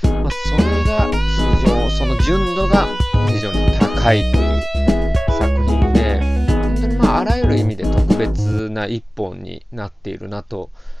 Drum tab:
HH |x-xxxxx-x-x-xxo-|xxxxxxx-xxxxxxo-|x-xxxxx-x-x-xxo-|xxxxxxx-xxxxxxo-|
SD |----o-------o---|----o-------o---|---oo-------o---|----o------oo---|
BD |o-----oo---o----|o-----oo---o----|o-----oo---o----|o-----oo---o----|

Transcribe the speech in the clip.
まあ、それが非常、その純度が非常に高いという作品で、本当にまあ、あらゆる意味で特別な一本になっているなと